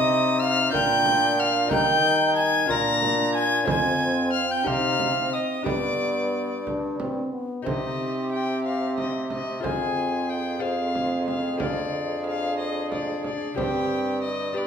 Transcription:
Already playing: C3 C4 D#4 G4 D#5 D#6
0.41 F5 F6
0.70 A#2 D4 F4 A#4 G6, frame drum
0.75 G5
1.06 frame drum
1.39 F#5 F6
1.44 F5
1.67 D#3 G3 D#4 A#4, frame drum
1.72 D#4 G5 G6
2.36 G#5 A5 G#6
2.66 A#2 D4 F4 A#4, frame drum
2.70 A#5 A#6
3.02 frame drum
3.35 G#5 G#6
3.64 F2 C4 F4 C5 G#5, frame drum
3.68 G#6
4.33 F5 F6
4.49 G5 G6
4.63 C3 D#4 G4 C5 F#5 F6, frame drum
4.70 F5
5.00 frame drum
5.16 C4
5.33 D#5 D#6
5.63 G2 B3 D4 G4 B4 D6, frame drum
5.67 D5
6.66 D4, frame drum
7.00 C4, frame drum
7.33 B3
7.62 C3 C4 D#4 G4 C5 D#5
7.66 frame drum
8.32 G5
8.64 F5
8.98 D#5, frame drum
9.30 D#5, frame drum
9.60 F2 C4 F4 G#4 C5 G#5, frame drum
9.65 G#4
10.29 G5
10.59 C4 F4 G#4 C5 F5
10.64 G#4
10.95 frame drum
11.28 F5, frame drum
11.57 D3 D4 G#4 D5 F5, frame drum
12.26 F5
12.58 D#5
12.91 D5, frame drum
13.24 D5, frame drum
13.54 G2 D3 C4 G4 C5 G5, frame drum
13.58 G4
14.23 D#5
14.53 B3 D4 G4 B4 D5

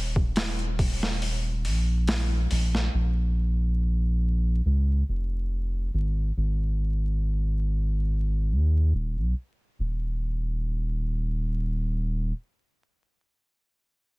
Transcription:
Already playing: D#1
0.16 kick
0.36 snare, open hi-hat
0.59 closed hi-hat
0.79 kick, open hi-hat
1.03 snare
1.22 open hi-hat
1.65 A#1, open hi-hat
2.08 snare, open hi-hat
2.51 A#1, open hi-hat
2.75 snare
2.94 A#1
4.65 C#2
5.08 F1
5.93 G#1
6.37 G#1
8.51 D#2
8.94 D#1
9.16 B1
9.79 D#1

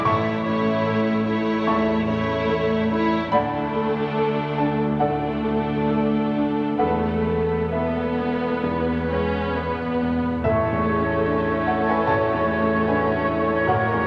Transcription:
0.05 A1 A2 A3 E4 C#5 E5 A5 C#6
0.45 A3 C#4 E4 C#5
0.86 A1 A2 A4
1.26 A3 E4 C#5
1.67 A1 E2 A2 E5 A5 C#6
2.08 A3 C#4 E4 C#5
2.49 A1 A2 A4
2.90 A3 E4 C#5
3.32 D2 A3 D4 A4 D5 F#5 B5
3.75 A3
4.18 A4
4.58 D4 A5
4.99 A2 A3 D4 A4 D5 F#5
5.44 A3
5.91 A4
6.36 D4
6.78 E1 E2 A3 B3 A4 B4 F#5
6.83 E2
7.27 A3
7.70 B3 A4 B4 E5
8.19 B3
8.63 E2 B3 B4
8.73 E2
8.81 E2
8.90 E2
8.98 E2
9.07 E2 C#4
9.12 E2 G#3
9.25 E2
9.34 E2
9.51 E2
9.55 B3 B4
9.60 E2
9.69 E2
9.77 E2
9.86 E2
9.94 E2
10.02 E2 B3
10.12 E2
10.21 E2
10.29 E2
10.36 E2
10.44 A1 A2 A3 C#4 E4 A4 C#5 E5 C#6
10.72 E2
10.87 G#4
10.99 C#4
11.26 D4 A4
11.53 C#4
11.67 A4 F#5
11.81 A3
11.89 B4 G#5
12.05 A1 F#4 A5
12.10 C#5
12.34 E2
12.48 E4
12.60 C#4
12.86 D4 F#4 B4 G#5
13.14 C#4
13.27 E4
13.41 A3
13.66 A1 F#3 A#3 F#4 A#4 F#5
13.93 E2

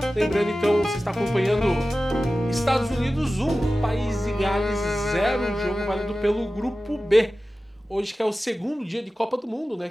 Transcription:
Already playing: A#1
0.01 C4, hi-hat pedal, ride
0.20 F3 A#3 D#4 G4, ride
0.32 F2 F4, ride
0.63 D#3 G#3 D4 F4, hi-hat pedal, ride
0.82 A1 G#4, ride
0.95 A#1, ride
1.13 A#3, ride
1.26 B1, hi-hat pedal
1.45 G#3, ride
1.58 F1 A#3
1.68 snare
1.79 snare
1.90 C4, hi-hat pedal, ride
2.10 F3 A#3 C4 D#4 G4, ride
2.23 A#1 A#3, ride
2.57 G#1, hi-hat pedal, ride
2.77 ride
2.91 F1, snare
3.26 hi-hat pedal, high tom
3.47 F#3 B3 F4 A#4, snare
3.61 G#1 G#2 G#3 D#4 B4 D#5, kick, crash
3.85 cymbal swell
3.99 G#5
4.07 C#6
4.14 F6
4.24 B6
4.34 D#7
4.45 G#7

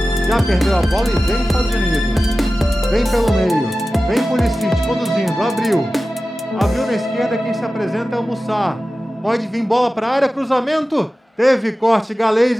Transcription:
Already playing: F1 C3 F3 G3 A3 F4 G4 A4 A6
0.17 closed hi-hat
0.24 closed hi-hat
0.32 closed hi-hat
0.39 C2 G6, kick, closed hi-hat
0.61 F6, finger snap, snare, closed hi-hat
0.83 F1 G6, kick, closed hi-hat
0.91 closed hi-hat
0.98 closed hi-hat
1.05 F6, closed hi-hat
1.17 F1, kick
1.28 closed hi-hat
1.50 F1 F6, kick, closed hi-hat
1.72 A6, closed hi-hat
1.95 closed hi-hat
2.17 F1 G6, kick, closed hi-hat
2.24 closed hi-hat
2.31 closed hi-hat
2.39 F6, finger snap, snare, closed hi-hat
2.61 F1 D5, kick, closed hi-hat
2.72 closed hi-hat
2.83 C5, closed hi-hat
3.05 A5, open hi-hat
3.23 A3 A4
3.28 C3 E3 A3 E4 C5 E5, kick, closed hi-hat
3.33 E5
3.50 A5, closed hi-hat
3.72 closed hi-hat
3.80 closed hi-hat
3.87 closed hi-hat
3.94 F5, kick, closed hi-hat
4.17 E5, finger snap, snare, closed hi-hat
4.39 F5, kick, closed hi-hat
4.46 closed hi-hat
4.54 closed hi-hat
4.61 E5, closed hi-hat
4.72 kick
4.83 closed hi-hat
5.05 E5, closed hi-hat
5.28 A5, closed hi-hat
5.50 closed hi-hat
5.57 closed hi-hat
5.65 closed hi-hat
5.72 F5, closed hi-hat
5.94 E5, finger snap, snare, closed hi-hat
6.17 closed hi-hat
6.39 closed hi-hat
6.51 A3
6.58 C3 E3 A3 E4 A4 E5, kick, crash
6.64 C5
6.71 E5

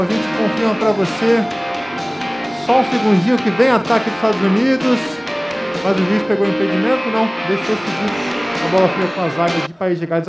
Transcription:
Already playing: C5
0.10 D#2 D#3 A#3 D#4, snare, closed hi-hat
0.33 C5, closed hi-hat
0.57 G1 G2 D3 G3 C5, kick, closed hi-hat
0.81 G1 G2 D3 F5, closed hi-hat
1.04 F1 F2 C3 F3 F5, snare, closed hi-hat
1.19 G5
1.28 G1 G2 D3, closed hi-hat
1.35 F5
1.51 C2 C3 G3 C4, kick, closed hi-hat
1.74 G1 G2 D3 G3, kick, closed hi-hat
1.98 G1 G2 D3 G5, snare, closed hi-hat
2.21 A#1 A#2 F3 A#3 G5, kick, closed hi-hat
2.44 G1 G2 D3 F5, kick, closed hi-hat
2.68 F1 F2 C3 F3 G5, closed hi-hat
2.91 F2 F3 C4 F4, snare, closed hi-hat
3.15 muted overdriven electric guitar stroke, muted picked electric bass stroke, closed hi-hat
3.38 C2 C3 G3 C4, kick, closed hi-hat
3.62 G1 G2 D3, closed hi-hat
3.85 F2 F3 C4 F4, snare, closed hi-hat
4.09 closed hi-hat
4.33 F1 F2 C3 F3, kick, closed hi-hat
4.56 F1 F2 C3, closed hi-hat
4.80 D#2 D#3 A#3 D#4, snare, closed hi-hat
5.04 F1 F2 C3 A#4, closed hi-hat
5.27 A#1 A#2 F3 A#3 D5, kick, closed hi-hat
5.50 F1 F2 C3 F3 C5, kick, closed hi-hat
5.74 F1 F2 C3 A#4, snare, closed hi-hat
5.97 G1 G2 D3 G3 C5, kick, closed hi-hat
6.21 F2 C3
6.44 D#3 A#3 D#4
6.68 D#3 A#3 D#4
6.91 G2 D3 G3
7.15 A#2 F3 A#3
7.37 F3 C4 F4
7.61 F2 C3 F3, snare
7.73 mid tom
7.84 C3 G3 C4, snare
7.97 floor tom
8.07 G1 G2 D3 G3 D4 G4 A#4, kick, crash
8.29 A#1 A#2 F3 A#3 F4 A#4, kick
8.54 snare, crash
8.77 G1 G2 D3 G3 D4 G4 A#4, kick
9.01 muted picked electric bass stroke, muted overdriven electric guitar stroke, crash
9.24 D4 G4 C5, muted picked electric bass stroke, muted overdriven electric guitar stroke
9.47 C2 C3 G3 C4, snare, crash

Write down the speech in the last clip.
A gente confirma para você. Só um segundinho que vem ataque dos Estados Unidos. Mas o juiz pegou o impedimento? Não, deixou seguir. A bola fica com a zaga de País de Gales.